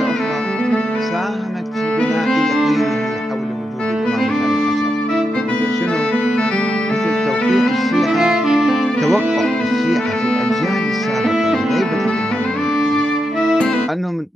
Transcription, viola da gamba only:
0.07 B3
0.19 A3
0.44 G3
0.59 B3
0.72 A3
1.75 A3
2.00 B3
2.26 C4
2.52 D4
2.78 A3
3.80 A3
4.05 B3
4.18 C4
4.31 D4
5.10 E4
5.35 C4
5.48 B3
5.87 A3
6.12 B3
6.38 A3
6.51 G3
6.90 A3
7.41 B3
7.67 C4
7.93 D4
8.05 E4
8.17 F4
8.44 D4
8.68 C4
8.94 B3
9.02 C4
9.07 B3
9.19 E4
9.45 C4
9.60 B3
9.97 A3
10.23 B3
10.49 A3
10.62 G3
11.02 A3
11.27 E4
11.54 B3 C4
11.58 C4
11.66 B3
11.78 A3
11.91 G3
12.05 A3
12.31 B3
12.42 C4
12.56 D4
13.34 E4
13.60 C4
13.73 B3

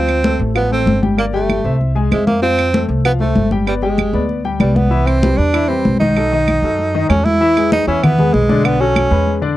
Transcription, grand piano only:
Already playing: F3 F4 F5
0.24 A3 A4 C5
0.55 F3 F4 F5
0.71 A3 A4 C5
1.02 G3 G4 G5
1.17 A#3 A#4 D5
1.33 G3 G4 G5
1.65 C4 C5 E5
1.95 G#3 G#4 G#5
2.11 C4 C5 E5
2.42 F3 F4 F5
2.74 A3 A4 C5
3.05 F3 F4 F5
3.20 A3 A4 C5
3.52 G3 G4 G5
3.66 B3 B4 D5
3.82 G#3 G4 G5
4.14 B3 B4 D5
4.45 G3 G4 G5
4.60 B3 B4 D5
4.90 E3 E4 E5
5.22 G3 G4 B4
5.53 E3 E4 E5
5.69 G3 G4 B4
6.01 D#3 D#4 D#5
6.16 F#3 F#4 A4
6.32 D#3 D#4 D#5
6.64 F#3 F#4 A4
6.94 D#3 D#4 D#5
7.10 F#3 F#4 A4
7.41 E3 E4 E5
7.57 G#3 G#4 B4
7.87 E3 E4 E5
8.19 G#3 G#4 B4
8.49 D3 D4 D5
8.80 F#3 F#4 A4
9.11 G#3 G#4 B4
9.41 D3 D4 D5

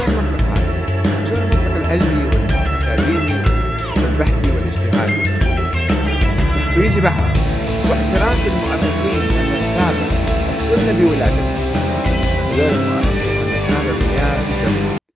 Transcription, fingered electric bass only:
0.07 C#2
0.39 A1
0.56 E2
0.87 F#2
1.05 G2
1.35 F#2
1.52 E2
1.84 E2
2.01 C#2
2.32 G1
2.49 C#2
2.79 C#2
2.97 E2
3.28 G2
3.46 A1
3.95 C#2
4.27 A1
4.44 E2
4.75 F#2
4.92 G2
5.24 F#2
5.41 E2
5.73 E2
5.89 C#2
6.22 G1
6.38 C#2
6.70 C#2
6.87 E2
7.18 G2
7.35 A1
7.67 A1
7.84 C#2
8.16 C#2
8.33 D2
8.64 D2
8.81 E2
9.13 E2
9.30 A1
9.60 A1
9.79 E2
10.11 E2
10.27 D2
10.60 D2
10.76 A1
11.08 A1
11.26 C2
11.57 C2
11.74 E2
12.06 E2
12.23 E2
12.54 E2
12.71 G2
13.04 G1
13.21 G1
13.52 G1
13.69 D2
14.01 D2
14.18 B1
14.49 B1
14.65 G1

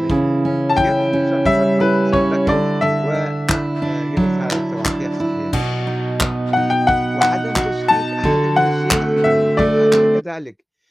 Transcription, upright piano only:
0.70 A5
0.77 G5
1.46 E5
1.81 B4
2.12 C#5
2.49 D5
2.81 E5
6.53 F#5
6.70 G5
6.87 F#5
7.21 F#5
7.88 A5
8.56 F#5
9.24 E5
9.57 D5

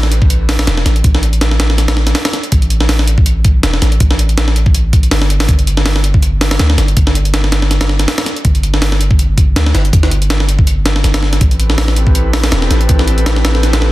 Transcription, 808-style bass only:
Already playing: A1
0.67 E1
0.86 A1
1.04 A1
2.52 A1
3.63 E1
3.82 A1
4.00 A1
5.11 G1
5.49 G1
6.60 D2
6.78 G1
6.97 G1
8.45 G1
9.56 D2
9.75 G1
9.93 G1
11.04 G1
11.41 A1
12.52 E1
12.70 A1
12.89 A1

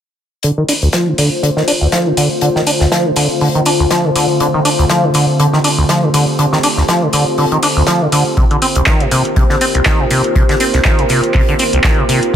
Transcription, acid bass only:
0.44 D3
0.57 D#3
0.68 D4
0.82 D2
0.93 F3
1.07 D3
1.18 D3
1.43 D3
1.57 D#3
1.68 D4
1.81 D2
1.92 F3
2.06 D3
2.17 D3
2.42 D3
2.56 D#3
2.67 D4
2.81 D2
2.92 F3
3.05 D3
3.16 D3
3.41 D3
3.55 D#3
3.66 D4
3.80 D2
3.91 F3
4.05 D3
4.16 D3
4.40 D3
4.54 D#3
4.65 D4
4.79 D2
4.90 F3
5.04 D3
5.15 D3
5.40 D3
5.53 D#3
5.64 D4
5.78 D2
5.89 F3
6.03 D3
6.14 D3
6.39 D3
6.53 D#3
6.64 D4
6.77 D2
6.88 F3
7.02 D3
7.13 D3
7.38 D3
7.52 D#3
7.63 D4
7.76 D2
7.87 F3
8.01 D3
8.12 D3
8.37 C3
8.51 D3
8.62 C4
8.76 C2
8.87 D#3
9.01 C3
9.12 C3
9.36 C3
9.50 D3
9.61 C4
9.75 C2
9.86 D#3
10.00 C3
10.11 C3
10.36 C3
10.49 D3
10.60 C4
10.74 C2
10.85 D#3
10.99 C3
11.10 C3
11.35 C3
11.48 D3
11.59 C4
11.73 C2
11.84 D#3
11.98 C3
12.09 C3

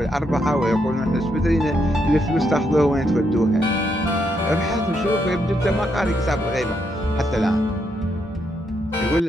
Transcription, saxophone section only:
3.62 F4 B4 D5 G5
4.05 D4 G4 B4 F5
4.38 B3 F4 G4 D5
4.93 C4 F4 A4 E5
5.05 C4 G4 A#4 D5
5.60 A#3 E4 G4 C5
6.05 G3 C4 E4 A#4
6.38 B3 F4 G4 D5
6.60 G3 D4 F4 B4
6.93 G3 D4 F4 A4
8.93 E4 A#4 C5 G5

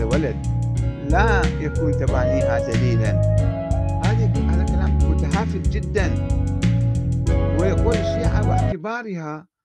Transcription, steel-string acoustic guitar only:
Already playing: D#3 A#3 C#4
0.75 B2 D#3
0.82 C#4
2.07 F#2 E3 A#3 C#4
2.39 E3 A#3 C#4
3.37 F#2 E3 A#3 C#4
4.34 D3 F#3 A3 C#4
4.99 F#3 A3 C#4
5.96 F#2 E3
6.01 B3 C#4
7.28 F#2 E3 B3 C#4
8.24 E3 B3 C#4
8.57 F#2 E3 B3 C#4

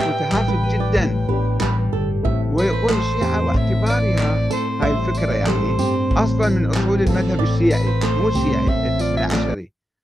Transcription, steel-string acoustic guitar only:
Already playing: A2 B4
0.00 G4
0.31 G3
0.63 B4
0.96 A2
1.29 G4
1.60 G3
2.25 A2
2.90 A3
3.22 C4
3.53 A2
3.86 E4
4.17 A3
4.51 C4
4.83 A2
5.47 G3
5.79 C4
6.11 A2
6.43 E4
6.76 G3
7.07 A2
7.39 A2
8.03 A3
8.35 C4
8.67 A2
9.00 F4
9.32 A3

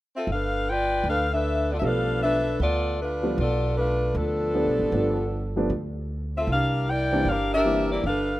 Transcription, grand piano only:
1.81 F3 G3 A3 B3 D4
3.23 F3 G3 A3 B3 D4
4.54 F3 G3 A3 B3 D4
4.93 F3 G3 A3 B3 D4
5.56 F3 G3 A3 B3 D4
7.12 E3 G3 A#3 C4 D4
7.65 E3 G3 A#3 C4 E4

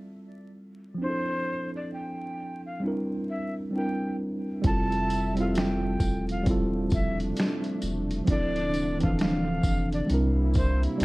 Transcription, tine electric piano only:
Already playing: G3 C4 E4 F4 A4
0.94 F3 C4
1.02 D4 E4
1.09 A4
2.80 G3 C4 D4
2.86 E4 A#4
3.71 G3 C4 D4
3.77 E4 A#4
4.62 G3 C4 E4
4.68 F4 A4
5.34 G3 C4 E4
5.40 F4 A4
6.43 G3 C4 E4
6.49 F4 A4
8.25 F3 C4 D4
8.31 E4 A4
8.98 E3 C4 D4
9.04 E3 F3 A4
10.06 G3 C4 D4
10.12 E4 A#4
10.97 G3 C4 D4

